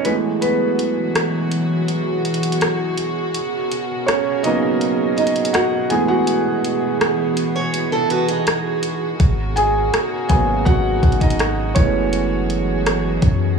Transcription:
0.05 string section B2 E3 F#3 F#4 G#4, felt piano E3 G#3 A3 B3 B4, closed hi-hat
0.41 felt piano B3 B4, closed hi-hat
0.79 closed hi-hat
1.15 cross-stick, closed hi-hat
1.51 closed hi-hat
1.88 closed hi-hat
2.25 closed hi-hat
2.34 closed hi-hat
2.43 closed hi-hat
2.52 closed hi-hat
2.61 cross-stick, closed hi-hat
2.97 closed hi-hat
3.34 string section C#3 A#4, closed hi-hat
3.71 closed hi-hat
4.06 felt piano C#4 C#5, cross-stick, closed hi-hat
4.43 felt piano C#3 F#3 A#3 B3 D#4 D#5, closed hi-hat
4.81 closed hi-hat
5.16 felt piano D#4 D#5, closed hi-hat
5.27 closed hi-hat
5.36 closed hi-hat
5.45 closed hi-hat
5.53 felt piano F#4 F#5, cross-stick, closed hi-hat
5.90 felt piano E3 G#3 A3 B3 G#4 G#5, string section E3 B3 F#4, closed hi-hat
6.08 felt piano F#4 F#5
6.27 closed hi-hat
6.64 closed hi-hat
7.01 cross-stick, closed hi-hat
7.37 closed hi-hat
7.56 steel-string acoustic guitar G#4 C#5
7.74 closed hi-hat
7.92 steel-string acoustic guitar E4 A4
8.10 steel-string acoustic guitar F#4 B4, closed hi-hat
8.28 steel-string acoustic guitar D#4 G#4, closed hi-hat
8.47 cross-stick, closed hi-hat
8.83 closed hi-hat
9.20 808-style bass G#1, string section C#3 A#4, kick, closed hi-hat
9.56 felt piano G#4 G#5, closed hi-hat
9.94 cross-stick, closed hi-hat
10.29 808-style bass G#1, felt piano C#3 F#3 A#3 B3 G#4 G#5, kick, closed hi-hat
10.65 808-style bass G#1, felt piano F#4 F#5, kick, closed hi-hat
11.03 808-style bass G#1, kick, closed hi-hat
11.12 closed hi-hat
11.20 felt piano D#4 D#5, kick, closed hi-hat
11.30 closed hi-hat
11.39 cross-stick, closed hi-hat
11.75 808-style bass F#1, string section B2 E3 F#3 G#4, felt piano E3 G#3 A3 B3 C#4 C#5, kick, closed hi-hat
12.13 closed hi-hat
12.50 closed hi-hat
12.86 cross-stick, closed hi-hat
13.22 808-style bass F#2, kick, closed hi-hat

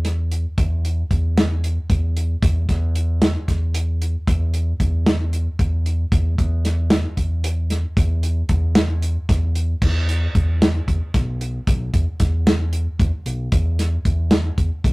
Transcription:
Already playing: fingered electric bass E2
0.05 snare, closed hi-hat
0.32 closed hi-hat
0.58 fingered electric bass E2, kick, closed hi-hat
0.85 closed hi-hat
1.11 fingered electric bass E2, kick, closed hi-hat
1.38 snare, closed hi-hat
1.64 closed hi-hat
1.90 fingered electric bass E2, kick, closed hi-hat
2.17 closed hi-hat
2.42 fingered electric bass E2, kick, closed hi-hat
2.69 fingered electric bass E2, kick, snare, closed hi-hat
2.95 closed hi-hat
3.22 snare, closed hi-hat
3.48 fingered electric bass E2, kick, snare, closed hi-hat
3.74 closed hi-hat
4.02 closed hi-hat
4.27 fingered electric bass E2, kick, closed hi-hat
4.54 closed hi-hat
4.80 fingered electric bass E2, kick, closed hi-hat
5.06 snare, closed hi-hat
5.33 closed hi-hat
5.59 fingered electric bass E2, kick, closed hi-hat
5.86 closed hi-hat
6.12 fingered electric bass E2, kick, closed hi-hat
6.38 fingered electric bass E2, kick, closed hi-hat
6.65 snare, closed hi-hat
6.90 snare, closed hi-hat
7.17 fingered electric bass E2, kick, closed hi-hat
7.44 closed hi-hat
7.70 snare, closed hi-hat
7.97 fingered electric bass E2, kick, closed hi-hat
8.23 closed hi-hat
8.49 fingered electric bass E2, kick, closed hi-hat
8.75 snare, closed hi-hat
9.02 closed hi-hat
9.29 fingered electric bass E2, kick, snare, closed hi-hat
9.55 closed hi-hat
9.82 fingered electric bass E2, kick, crash
10.09 closed hi-hat
10.35 fingered electric bass E2, kick, closed hi-hat
10.62 snare, closed hi-hat
10.88 fingered electric bass E2, kick, closed hi-hat
11.14 fingered electric bass B1, kick, snare, closed hi-hat
11.41 closed hi-hat
11.67 fingered electric bass B1, kick, closed hi-hat
11.93 fingered electric bass E2, kick, closed hi-hat
12.20 fingered electric bass E2, kick, snare, closed hi-hat
12.47 snare, closed hi-hat
12.73 closed hi-hat
12.99 fingered electric bass E2, kick, closed hi-hat
13.26 fingered electric bass B1, closed hi-hat
13.52 fingered electric bass E2, kick, closed hi-hat
13.79 snare, closed hi-hat
14.05 fingered electric bass E2, kick, closed hi-hat
14.31 snare, closed hi-hat
14.58 fingered electric bass E2, kick, closed hi-hat
14.84 fingered electric bass B1, kick, closed hi-hat

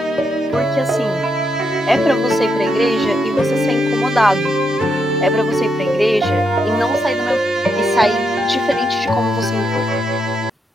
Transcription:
Already playing: steel-string acoustic guitar D#3 G3 A#3 D#4 G4, cello D#4, clean electric guitar D#4, felt piano D#5
0.18 steel-string acoustic guitar D#4, felt piano D5
0.52 steel-string acoustic guitar C#3, cello E4, felt piano C#5 E5
0.89 felt piano A4 D#5
1.23 clean electric guitar E4
1.60 clean electric guitar F#4
1.95 steel-string acoustic guitar A3, felt piano E4 C#5
2.30 steel-string acoustic guitar C#4 E4, felt piano A4, clean electric guitar A4
2.66 clean electric guitar C#4, cello F#4
3.03 steel-string acoustic guitar E4
3.37 steel-string acoustic guitar D3 G3 C4 D4 G4, felt piano G4 C5, cello G4
4.45 clean electric guitar C5
4.79 steel-string acoustic guitar D3 F#3 C4 F#4 A4, cello A4, clean electric guitar A4
5.51 cello F#4, felt piano A4
5.86 felt piano C5
6.21 steel-string acoustic guitar G2, cello F4, clean electric guitar F4, felt piano A#4 F5
6.46 clean electric guitar A#4
6.57 felt piano D#5
6.94 felt piano D5
7.30 felt piano C5
7.65 steel-string acoustic guitar G3, clean electric guitar A#4, felt piano A#4 D5
7.87 clean electric guitar D5
8.01 steel-string acoustic guitar A#3 F4 A#4, felt piano F5
8.37 felt piano G5
8.72 steel-string acoustic guitar F4, felt piano G5
9.07 steel-string acoustic guitar A2, cello E4, felt piano C#5 A5
9.43 clean electric guitar G4
9.65 clean electric guitar B4
9.88 clean electric guitar C#5

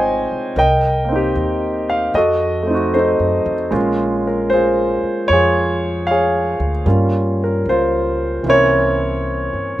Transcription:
Already playing: upright bass G#1, grand piano C3 G#3 C4 D#4 F4 G#4 C5 C#5 D#5 F5 G5 G#5
0.31 muted upright bass stroke
0.56 upright bass C2, grand piano A#4 D#5 G5
1.05 grand piano A#3 C4
1.12 grand piano D#4 G4
1.35 upright bass D#2
1.89 grand piano F5
2.14 upright bass F2, grand piano F#4 A4 D#5
2.63 grand piano A3 C4
2.70 grand piano D#4 F#4
2.94 grand piano D#4 A4 C5
3.20 upright bass F#2
3.46 upright bass F2
3.71 upright bass A#1, grand piano G#3 A#3 C#4 F4
4.27 grand piano A#4
4.50 grand piano C5
4.54 grand piano F4 G#4
5.03 muted upright bass stroke
5.28 upright bass F2, grand piano C#5
5.33 grand piano F4 G#4
6.07 grand piano F5
6.11 grand piano G#4 C#5
6.60 upright bass D2
6.86 upright bass G2, grand piano G3 A#3 C#4 F4
7.44 grand piano A#4
7.66 upright bass C#2, grand piano C5
7.70 grand piano F4
8.43 upright bass C2, grand piano E3 A#3 C#4
8.48 grand piano C4 E4 A#4 C#5
9.54 upright bass G2

